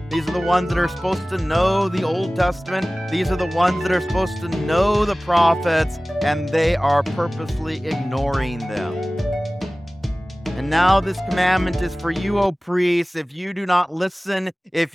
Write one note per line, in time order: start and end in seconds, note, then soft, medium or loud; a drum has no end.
0.00 0.27 A1 medium
0.00 0.67 D3 medium
0.00 1.50 A4 medium
0.00 1.51 D5 medium
0.00 1.51 F#5 medium
0.11 0.27 B5 medium
0.11 closed hi-hat medium
0.27 0.69 C#2 medium
0.27 0.68 A3 medium
0.27 0.69 D4 medium
0.27 0.69 F#4 medium
0.27 0.42 A5 medium
0.27 snare loud
0.27 closed hi-hat medium
0.42 0.55 F#5 medium
0.53 0.70 E5 medium
0.53 closed hi-hat medium
0.70 1.11 D2 medium
0.70 1.11 C#3 medium
0.70 0.84 D5 medium
0.70 kick loud
0.70 closed hi-hat medium
0.84 0.98 B4 medium
0.96 2.22 A4 loud
0.96 closed hi-hat medium
1.12 1.54 F#2 loud
1.12 1.53 B2 loud
1.12 snare loud
1.12 closed hi-hat medium
1.38 kick medium
1.38 closed hi-hat medium
1.55 1.96 A2 medium
1.55 2.37 A2 medium
1.55 2.63 A4 medium
1.55 2.64 C#5 medium
1.55 2.64 E5 medium
1.55 kick loud
1.55 closed hi-hat medium
1.81 closed hi-hat medium
1.96 2.38 B2 medium
1.96 2.22 E3 medium
1.96 2.22 A3 medium
1.96 2.22 C#4 medium
1.96 2.21 E4 loud
1.96 snare loud
1.96 closed hi-hat medium
2.22 2.39 C#4 medium
2.22 2.38 E4 medium
2.22 closed hi-hat medium
2.39 3.21 E2 loud
2.39 2.81 C#3 medium
2.39 kick loud
2.39 closed hi-hat medium
2.66 3.23 A4 soft
2.66 3.25 C#5 soft
2.66 3.25 G5 medium
2.66 2.96 G5 loud
2.66 closed hi-hat medium
2.81 3.23 A2 medium
2.81 3.22 E3 medium
2.81 3.23 A3 loud
2.81 3.23 C#4 medium
2.81 3.24 E4 loud
2.81 snare loud
2.81 closed hi-hat medium
2.97 3.38 G5 medium
3.08 closed hi-hat medium
3.24 3.66 F#2 medium
3.24 3.65 D3 medium
3.24 4.91 A4 medium
3.24 4.91 D5 medium
3.24 4.91 F#5 medium
3.24 kick loud
3.24 closed hi-hat medium
3.39 3.66 A5 medium
3.51 closed hi-hat medium
3.66 4.08 E2 medium
3.66 3.92 D3 medium
3.66 3.92 A3 medium
3.66 3.92 D4 medium
3.66 3.91 F#4 medium
3.66 3.80 C6 medium
3.66 snare loud
3.66 closed hi-hat medium
3.81 4.07 A5 loud
3.92 4.09 D4 soft
3.92 4.08 F#4 medium
3.92 closed hi-hat medium
4.09 4.51 F#2 medium
4.09 4.91 A2 medium
4.09 4.91 A5 medium
4.09 kick loud
4.09 closed hi-hat medium
4.36 closed hi-hat medium
4.52 4.93 C#2 loud
4.52 4.77 D3 loud
4.52 4.77 A3 medium
4.52 4.77 D4 medium
4.52 4.77 F#4 loud
4.52 snare loud
4.52 closed hi-hat medium
4.78 4.95 D4 soft
4.78 4.94 F#4 medium
4.78 kick medium
4.78 closed hi-hat medium
4.94 5.36 D2 medium
4.94 5.35 D3 medium
4.94 kick loud
4.94 closed hi-hat medium
4.94 crash loud
5.20 closed hi-hat medium
5.36 5.78 F#2 medium
5.36 5.61 D3 medium
5.36 5.62 A3 medium
5.36 5.62 D4 medium
5.36 5.61 F#4 medium
5.36 5.51 A5 loud
5.36 snare loud
5.36 closed hi-hat medium
5.51 5.65 F#5 medium
5.62 5.79 D4 soft
5.62 5.78 F#4 medium
5.62 closed hi-hat medium
5.66 5.79 E5 medium
5.79 6.20 E2 medium
5.79 6.20 B2 medium
5.79 5.93 F#5 medium
5.79 kick loud
5.79 closed hi-hat medium
5.94 6.08 E5 medium
6.05 6.21 D5 medium
6.05 closed hi-hat medium
6.21 6.46 F#2 medium
6.21 6.62 A2 medium
6.21 7.04 D5 medium
6.21 snare loud
6.21 closed hi-hat medium
6.48 muted fingered electric bass stroke soft
6.48 closed hi-hat medium
6.63 7.45 G2 medium
6.63 7.05 G2 medium
6.63 kick loud
6.63 closed hi-hat medium
6.90 closed hi-hat medium
7.05 7.48 A2 medium
7.05 7.47 D3 medium
7.05 7.47 G3 medium
7.05 7.47 B3 medium
7.05 7.48 G4 loud
7.05 snare loud
7.05 closed hi-hat medium
7.32 closed hi-hat medium
7.48 7.90 G2 medium
7.48 7.89 B2 medium
7.48 kick loud
7.48 closed hi-hat medium
7.75 closed hi-hat medium
7.91 8.33 B2 medium
7.91 8.32 C#3 medium
7.91 8.33 F#5 medium
7.91 snare loud
7.91 closed hi-hat medium
8.17 kick medium
8.17 closed hi-hat medium
8.33 8.73 D3 medium
8.33 8.75 D3 medium
8.33 8.62 A5 medium
8.33 kick loud
8.33 closed hi-hat loud
8.60 8.89 F#5 medium
8.60 closed hi-hat medium
8.75 9.17 G2 medium
8.75 9.16 D3 medium
8.75 9.17 A3 medium
8.75 9.17 D4 medium
8.75 9.17 F#4 medium
8.75 snare loud
8.75 closed hi-hat medium
8.91 9.18 F#5 medium
9.03 closed hi-hat medium
9.17 9.59 F#2 medium
9.17 9.60 A2 medium
9.17 9.32 D5 medium
9.17 kick loud
9.17 closed hi-hat medium
9.32 9.74 F#5 medium
9.45 closed hi-hat medium
9.60 10.02 D2 medium
9.60 10.02 G2 medium
9.60 snare loud
9.60 closed hi-hat medium
9.87 closed hi-hat medium
10.03 10.45 C#2 medium
10.03 10.85 A2 medium
10.03 kick loud
10.03 closed hi-hat medium
10.30 closed hi-hat medium
10.45 10.87 B1 medium
10.45 10.70 E3 medium
10.45 10.71 A3 medium
10.45 10.71 C#4 medium
10.45 10.70 E4 medium
10.45 snare loud
10.45 closed hi-hat medium
10.71 10.89 C#4 soft
10.71 10.87 E4 medium
10.71 10.88 F5 medium
10.71 closed hi-hat medium
10.88 11.30 A1 medium
10.88 11.70 E2 medium
10.88 11.02 C5 medium
10.88 kick loud
10.88 closed hi-hat medium
11.02 11.16 A4 medium
11.15 11.31 F5 medium
11.15 closed hi-hat medium
11.30 11.72 C#2 medium
11.30 11.55 E3 medium
11.30 11.56 A3 medium
11.30 11.56 C#4 medium
11.30 11.55 E4 loud
11.30 11.45 C5 medium
11.30 snare loud
11.30 closed hi-hat medium
11.45 11.58 A4 medium
11.56 11.73 C#4 soft
11.56 11.72 E4 soft
11.56 12.42 A4 medium
11.56 kick medium
11.56 closed hi-hat medium
11.73 12.14 D2 medium
11.73 12.13 D3 medium
11.73 12.46 A4 medium
11.73 12.46 D5 medium
11.73 12.46 F#5 medium
11.73 kick loud
11.73 closed hi-hat medium
11.99 closed hi-hat medium
12.15 12.46 A#1 medium
12.15 12.46 D3 medium
12.15 12.46 A3 medium
12.15 12.46 D4 medium
12.15 12.46 F#4 medium
12.15 snare medium
12.15 closed hi-hat medium
12.42 closed hi-hat medium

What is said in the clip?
These are the ones that are supposed to know the Old Testament. These are the ones that are supposed to know the prophets and they are purposely ignoring them. And now this commandment is for you, O priests, if you do not listen, if